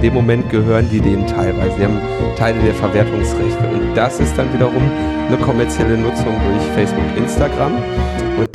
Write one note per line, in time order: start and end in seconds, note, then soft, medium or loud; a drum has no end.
0.00 0.78 F1 soft
0.00 0.57 F3 soft
0.00 0.60 A3 medium
0.00 0.76 C5 soft
0.00 0.76 D#5 medium
0.00 0.77 A5 soft
0.00 reverse cymbal medium
0.19 taiko low-mid medium
0.40 taiko high medium
0.59 taiko mid medium
0.80 taiko low medium
0.99 1.08 A#1 medium
0.99 1.09 A#1 medium
0.99 1.08 A#2 medium
0.99 1.77 F4 medium
0.99 1.20 A#4 medium
0.99 4.16 C#5 medium
0.99 4.16 F5 medium
0.99 taiko medium
0.99 sub drop medium
1.21 1.29 A#2 soft
1.21 1.31 F4 soft
1.40 taiko low-mid medium
1.60 1.68 A#2 medium
1.60 1.79 A#4 medium
1.60 taiko medium
1.80 1.88 A#1 soft
1.80 1.89 A#1 soft
1.80 1.88 A#2 soft
1.80 1.89 F4 soft
1.80 2.59 G4 medium
2.00 2.08 A#2 medium
2.00 2.08 C#4 medium
2.19 2.28 A#1 medium
2.19 2.30 A#1 medium
2.19 2.27 A#2 medium
2.19 2.38 A#4 medium
2.19 taiko medium
2.38 2.48 A#2 soft
2.38 2.46 F4 soft
2.59 2.68 A#1 medium
2.59 2.69 A#1 medium
2.59 2.67 A#2 medium
2.59 3.36 C#4 medium
2.59 4.19 F4 medium
2.59 2.78 A#4 medium
2.59 taiko medium
2.79 2.88 A#2 soft
2.79 2.87 F4 medium
2.98 3.08 A#1 soft
2.98 3.09 A#1 medium
2.98 3.08 A#2 soft
2.98 3.06 C#4 medium
2.98 taiko low-mid medium
3.19 3.27 A#2 medium
3.19 3.38 A#4 medium
3.19 taiko medium
3.39 3.48 A#1 medium
3.39 3.49 A#1 medium
3.39 3.47 A#2 soft
3.39 4.20 C3 medium
3.39 3.48 F4 medium
3.59 3.67 A#2 medium
3.59 3.69 C#4 medium
3.59 taiko low-mid soft
3.79 3.87 A#1 medium
3.79 3.88 A#1 medium
3.79 3.87 A#2 medium
3.79 3.98 A#4 medium
3.99 4.08 A#2 medium
3.99 4.07 F4 medium
4.18 4.27 D#2 medium
4.18 4.28 D#2 medium
4.18 4.27 D#3 medium
4.18 5.75 A#3 medium
4.18 5.75 D#4 loud
4.18 4.39 A#4 medium
4.18 8.46 D#5 medium
4.18 7.37 G5 medium
4.18 taiko medium
4.39 4.47 D#3 medium
4.39 4.48 G4 medium
4.60 taiko low-mid medium
4.79 4.87 D#3 medium
4.79 4.98 A#4 medium
4.79 taiko medium
4.98 5.06 D#2 medium
4.98 5.08 D#2 medium
4.98 5.07 D#3 medium
4.98 5.09 G4 medium
5.18 5.26 D#3 medium
5.18 5.28 D#4 medium
5.38 5.47 D#2 medium
5.38 5.46 D#3 medium
5.38 5.58 A#4 medium
5.38 taiko medium
5.58 5.66 D#3 medium
5.58 5.67 G4 medium
5.77 5.86 D#2 medium
5.77 5.85 D#3 medium
5.77 6.18 G3 medium
5.77 7.38 A#3 medium
5.77 5.97 A#4 medium
5.77 taiko medium
5.98 6.06 D#3 medium
5.98 6.07 G4 medium
6.17 6.25 D#2 medium
6.17 6.26 D#2 medium
6.17 6.25 D#3 medium
6.17 6.57 F3 medium
6.17 6.26 D#4 medium
6.17 taiko low-mid medium
6.37 6.45 D#3 medium
6.37 taiko medium
6.41 6.58 A#4 medium
6.56 6.65 D#2 medium
6.56 6.66 D#2 medium
6.56 6.65 D#3 medium
6.56 7.37 G3 medium
6.56 6.66 G4 medium
6.77 6.85 D#3 medium
6.77 6.87 D#4 medium
6.77 taiko low-mid soft
6.96 7.04 D#2 medium
6.96 7.06 D#2 medium
6.96 7.05 D#3 medium
6.96 7.17 A#4 medium
7.18 7.25 D#3 medium
7.18 7.26 G4 medium
7.36 7.44 B1 medium
7.36 7.46 B1 medium
7.36 7.45 B2 medium
7.36 7.76 G#3 medium
7.36 8.17 F#4 loud
7.36 7.57 B4 medium
7.36 8.46 F#5 medium
7.36 taiko medium
7.56 7.64 B2 medium
7.56 7.66 F#4 medium
7.76 8.46 F#3 medium
7.76 taiko low-mid medium
7.96 8.05 B2 medium
7.96 8.16 B4 medium
7.96 taiko medium
8.16 8.24 B1 medium
8.16 8.25 B1 medium
8.16 8.25 B2 medium
8.16 8.46 F4 medium
8.16 8.24 F#4 medium
8.37 8.45 B2 medium
8.37 8.45 D#4 soft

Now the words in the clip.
dem Moment gehören die denen teilweise. Sie haben Teile der Verwertungsrechte. Und das ist dann wiederum eine kommerzielle Nutzung durch Facebook, Instagram. Und